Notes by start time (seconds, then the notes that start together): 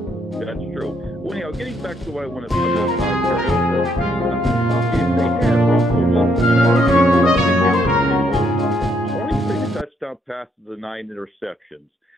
0.07 G#2 F3, concert bass drum
0.31 G#3 C4 D#4 D#5, snare
0.44 D#3
0.55 C#2 F3, concert bass drum
0.80 G#3 C#4 F4 C#5, snare
1.04 G#1, concert bass drum
1.28 G#3 C#4 F4 C#5, snare
1.52 C#2, concert bass drum, snare
1.78 G#3 C#4 F4 C#5
2.01 G#1, concert bass drum, snare
2.26 G#3 C#4 F4 C#5
2.50 F2 F4 C5 C6, concert bass drum, snare, crash
2.75 F3 G#3 C4, snare
2.87 A#4 A#5, snare
2.97 C2 C4 G#4 G#5, concert bass drum, snare
3.23 F3 G#3 C4, snare
3.35 A#4 A#5
3.47 F2 G#4 G#5, concert bass drum, snare
3.72 F3 G#3 C4
3.84 G4 G5, snare
3.96 C2 G#3 F4 F5, concert bass drum
4.20 F3 G#3 C4 F4 F5
4.44 A#2 A#3, concert bass drum, snare, crash
4.69 G#3 A#3 C#4, snare
4.81 snare
4.92 F2 C#4, concert bass drum, snare
5.17 G#3 A#3 C#4, snare
5.40 A#2 D4, concert bass drum, snare
5.67 G#3 A#3 D4
5.78 snare
5.90 F2 A#3, concert bass drum
6.15 G#3 A#3 D4
6.38 A#2 C#4 F5 F6, concert bass drum, snare, crash
6.63 A#3 C#4 F4, snare
6.75 D#5 D#6, snare
6.87 F2 C#5 C#6, concert bass drum, snare
7.12 A#3 C#4 F4, snare
7.24 D#5 D#6
7.35 F#2 A#3 C#5 C#6, concert bass drum, snare
7.61 A#3 C#4 F#4
7.72 C5 C6, snare
7.84 C#2 C#4 A#4 A#5, concert bass drum
8.10 A#3 C#4 F#4
8.33 G#2 F4 G#4 G#5, concert bass drum, snare, crash
8.58 G#3 C#4 F4, snare
8.70 snare
8.81 G#2 F4, concert bass drum, snare
9.07 G#3 C#4 D#4 F4, snare
9.29 G#2 F4, concert bass drum, snare
9.54 G#3 C4 D#4
9.78 D#2 F4